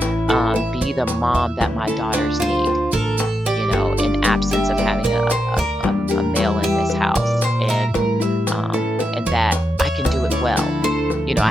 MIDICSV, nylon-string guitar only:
0, 0, Header, 1, 3, 480
1, 0, Start_track
1, 0, Key_signature, -1, "minor"
1, 0, Tempo, 527704
1, 17, Time_signature, 4, 2, 24, 8
1, 10456, End_track
2, 0, Start_track
2, 0, Title_t, "Nylon-string guitar"
2, 0, Program_c, 0, 24
2, 10, Note_on_c, 0, 52, 69
2, 20, Note_on_c, 0, 57, 61
2, 26, Note_on_c, 0, 61, 76
2, 32, Note_on_c, 0, 64, 74
2, 242, Note_off_c, 0, 64, 0
2, 245, Note_off_c, 0, 52, 0
2, 250, Note_off_c, 0, 57, 0
2, 253, Note_off_c, 0, 61, 0
2, 253, Note_on_c, 0, 64, 72
2, 265, Note_on_c, 0, 61, 62
2, 272, Note_on_c, 0, 57, 58
2, 487, Note_off_c, 0, 64, 0
2, 492, Note_off_c, 0, 57, 0
2, 493, Note_off_c, 0, 61, 0
2, 496, Note_on_c, 0, 52, 43
2, 503, Note_on_c, 0, 57, 50
2, 507, Note_on_c, 0, 61, 45
2, 513, Note_on_c, 0, 64, 48
2, 969, Note_off_c, 0, 52, 0
2, 973, Note_off_c, 0, 57, 0
2, 975, Note_off_c, 0, 61, 0
2, 977, Note_off_c, 0, 64, 0
2, 1453, Note_on_c, 0, 52, 59
2, 1463, Note_on_c, 0, 57, 63
2, 1469, Note_on_c, 0, 61, 62
2, 1474, Note_on_c, 0, 64, 61
2, 1688, Note_off_c, 0, 52, 0
2, 1688, Note_off_c, 0, 64, 0
2, 1693, Note_off_c, 0, 57, 0
2, 1696, Note_off_c, 0, 61, 0
2, 1699, Note_on_c, 0, 64, 71
2, 1710, Note_on_c, 0, 61, 71
2, 1719, Note_on_c, 0, 57, 58
2, 1931, Note_off_c, 0, 64, 0
2, 1935, Note_on_c, 0, 50, 64
2, 1936, Note_off_c, 0, 57, 0
2, 1937, Note_off_c, 0, 61, 0
2, 1947, Note_on_c, 0, 57, 68
2, 1955, Note_on_c, 0, 62, 70
2, 1958, Note_on_c, 0, 65, 76
2, 2166, Note_off_c, 0, 65, 0
2, 2170, Note_off_c, 0, 50, 0
2, 2176, Note_off_c, 0, 57, 0
2, 2176, Note_off_c, 0, 62, 0
2, 2177, Note_on_c, 0, 65, 68
2, 2187, Note_on_c, 0, 62, 67
2, 2194, Note_on_c, 0, 57, 57
2, 2411, Note_off_c, 0, 65, 0
2, 2416, Note_off_c, 0, 57, 0
2, 2416, Note_off_c, 0, 62, 0
2, 2420, Note_on_c, 0, 50, 47
2, 2427, Note_on_c, 0, 57, 49
2, 2435, Note_on_c, 0, 62, 51
2, 2437, Note_on_c, 0, 65, 55
2, 2885, Note_off_c, 0, 50, 0
2, 2893, Note_off_c, 0, 57, 0
2, 2895, Note_off_c, 0, 62, 0
2, 2898, Note_off_c, 0, 65, 0
2, 3383, Note_on_c, 0, 50, 57
2, 3389, Note_on_c, 0, 57, 63
2, 3399, Note_on_c, 0, 62, 64
2, 3407, Note_on_c, 0, 65, 62
2, 3607, Note_off_c, 0, 65, 0
2, 3615, Note_off_c, 0, 50, 0
2, 3618, Note_off_c, 0, 57, 0
2, 3618, Note_on_c, 0, 65, 75
2, 3619, Note_off_c, 0, 62, 0
2, 3630, Note_on_c, 0, 62, 79
2, 3638, Note_on_c, 0, 57, 58
2, 3853, Note_off_c, 0, 65, 0
2, 3859, Note_off_c, 0, 62, 0
2, 3859, Note_on_c, 0, 50, 67
2, 3863, Note_off_c, 0, 57, 0
2, 3863, Note_on_c, 0, 55, 72
2, 3870, Note_on_c, 0, 58, 71
2, 3876, Note_on_c, 0, 62, 71
2, 3881, Note_on_c, 0, 67, 69
2, 4087, Note_off_c, 0, 67, 0
2, 4094, Note_off_c, 0, 50, 0
2, 4094, Note_off_c, 0, 62, 0
2, 4095, Note_off_c, 0, 55, 0
2, 4098, Note_on_c, 0, 67, 62
2, 4099, Note_off_c, 0, 58, 0
2, 4105, Note_on_c, 0, 62, 63
2, 4114, Note_on_c, 0, 58, 64
2, 4118, Note_on_c, 0, 55, 55
2, 4324, Note_off_c, 0, 55, 0
2, 4331, Note_off_c, 0, 58, 0
2, 4333, Note_off_c, 0, 67, 0
2, 4334, Note_off_c, 0, 62, 0
2, 4335, Note_on_c, 0, 55, 44
2, 4342, Note_on_c, 0, 58, 51
2, 4345, Note_on_c, 0, 62, 48
2, 4354, Note_on_c, 0, 67, 48
2, 4812, Note_off_c, 0, 55, 0
2, 4815, Note_off_c, 0, 58, 0
2, 4817, Note_off_c, 0, 62, 0
2, 4821, Note_off_c, 0, 67, 0
2, 5298, Note_on_c, 0, 55, 65
2, 5308, Note_on_c, 0, 58, 54
2, 5314, Note_on_c, 0, 62, 63
2, 5318, Note_on_c, 0, 67, 67
2, 5526, Note_off_c, 0, 67, 0
2, 5533, Note_off_c, 0, 55, 0
2, 5536, Note_off_c, 0, 62, 0
2, 5537, Note_on_c, 0, 67, 74
2, 5538, Note_off_c, 0, 58, 0
2, 5547, Note_on_c, 0, 62, 71
2, 5549, Note_on_c, 0, 58, 59
2, 5558, Note_on_c, 0, 55, 64
2, 5773, Note_off_c, 0, 55, 0
2, 5773, Note_off_c, 0, 67, 0
2, 5777, Note_on_c, 0, 52, 69
2, 5778, Note_off_c, 0, 62, 0
2, 5779, Note_off_c, 0, 58, 0
2, 5786, Note_on_c, 0, 55, 68
2, 5801, Note_on_c, 0, 64, 74
2, 6009, Note_off_c, 0, 64, 0
2, 6013, Note_off_c, 0, 52, 0
2, 6018, Note_off_c, 0, 55, 0
2, 6020, Note_on_c, 0, 64, 71
2, 6041, Note_on_c, 0, 55, 61
2, 6254, Note_off_c, 0, 64, 0
2, 6258, Note_on_c, 0, 52, 41
2, 6262, Note_off_c, 0, 55, 0
2, 6273, Note_on_c, 0, 55, 47
2, 6280, Note_on_c, 0, 64, 53
2, 6731, Note_off_c, 0, 52, 0
2, 6736, Note_off_c, 0, 55, 0
2, 6739, Note_off_c, 0, 64, 0
2, 7219, Note_on_c, 0, 52, 61
2, 7234, Note_on_c, 0, 55, 69
2, 7239, Note_on_c, 0, 64, 75
2, 7445, Note_off_c, 0, 64, 0
2, 7453, Note_off_c, 0, 52, 0
2, 7456, Note_on_c, 0, 64, 72
2, 7461, Note_off_c, 0, 55, 0
2, 7479, Note_on_c, 0, 55, 63
2, 7692, Note_off_c, 0, 64, 0
2, 7702, Note_on_c, 0, 52, 73
2, 7703, Note_off_c, 0, 55, 0
2, 7708, Note_on_c, 0, 57, 74
2, 7712, Note_on_c, 0, 61, 69
2, 7721, Note_on_c, 0, 64, 71
2, 7930, Note_off_c, 0, 64, 0
2, 7934, Note_off_c, 0, 52, 0
2, 7937, Note_off_c, 0, 57, 0
2, 7940, Note_off_c, 0, 61, 0
2, 7941, Note_on_c, 0, 64, 68
2, 7949, Note_on_c, 0, 61, 70
2, 7957, Note_on_c, 0, 57, 57
2, 8173, Note_off_c, 0, 57, 0
2, 8174, Note_off_c, 0, 64, 0
2, 8174, Note_on_c, 0, 52, 42
2, 8178, Note_off_c, 0, 61, 0
2, 8184, Note_on_c, 0, 57, 48
2, 8191, Note_on_c, 0, 61, 50
2, 8198, Note_on_c, 0, 64, 50
2, 8640, Note_off_c, 0, 52, 0
2, 8642, Note_off_c, 0, 57, 0
2, 8650, Note_off_c, 0, 61, 0
2, 8654, Note_off_c, 0, 64, 0
2, 9138, Note_on_c, 0, 52, 62
2, 9144, Note_on_c, 0, 57, 62
2, 9149, Note_on_c, 0, 61, 63
2, 9155, Note_on_c, 0, 64, 65
2, 9357, Note_off_c, 0, 64, 0
2, 9368, Note_on_c, 0, 64, 73
2, 9371, Note_off_c, 0, 52, 0
2, 9373, Note_off_c, 0, 61, 0
2, 9374, Note_off_c, 0, 57, 0
2, 9384, Note_on_c, 0, 61, 61
2, 9387, Note_on_c, 0, 57, 57
2, 9600, Note_on_c, 0, 50, 55
2, 9603, Note_off_c, 0, 57, 0
2, 9604, Note_on_c, 0, 53, 66
2, 9605, Note_off_c, 0, 64, 0
2, 9614, Note_off_c, 0, 61, 0
2, 9614, Note_on_c, 0, 57, 62
2, 9621, Note_on_c, 0, 62, 76
2, 9624, Note_on_c, 0, 64, 72
2, 9831, Note_off_c, 0, 64, 0
2, 9839, Note_off_c, 0, 62, 0
2, 9842, Note_off_c, 0, 50, 0
2, 9842, Note_on_c, 0, 64, 69
2, 9844, Note_off_c, 0, 53, 0
2, 9844, Note_off_c, 0, 57, 0
2, 9850, Note_on_c, 0, 62, 72
2, 9855, Note_on_c, 0, 57, 66
2, 9862, Note_on_c, 0, 53, 52
2, 10078, Note_off_c, 0, 53, 0
2, 10082, Note_off_c, 0, 64, 0
2, 10086, Note_off_c, 0, 62, 0
2, 10089, Note_off_c, 0, 57, 0
2, 10089, Note_on_c, 0, 53, 53
2, 10099, Note_on_c, 0, 57, 50
2, 10106, Note_on_c, 0, 62, 48
2, 10109, Note_on_c, 0, 64, 48
2, 10456, Note_off_c, 0, 53, 0
2, 10456, Note_off_c, 0, 57, 0
2, 10456, Note_off_c, 0, 62, 0
2, 10456, Note_off_c, 0, 64, 0
2, 10456, End_track
3, 0, Start_track
3, 0, Title_t, "Muted nylon-string guitar strokes"
3, 984, Note_on_c, 9, 29, 63
3, 1075, Note_off_c, 9, 29, 0
3, 2896, Note_on_c, 9, 29, 54
3, 2987, Note_off_c, 9, 29, 0
3, 4824, Note_on_c, 9, 29, 60
3, 4915, Note_off_c, 9, 29, 0
3, 6742, Note_on_c, 9, 29, 60
3, 6832, Note_off_c, 9, 29, 0
3, 8651, Note_on_c, 9, 29, 60
3, 8742, Note_off_c, 9, 29, 0
3, 10456, End_track
0, 0, End_of_file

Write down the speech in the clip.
um, be the mom that my daughters need you know in absence of having a, a, a, a male in this house and um, and that i can do it well you know mm-hmm.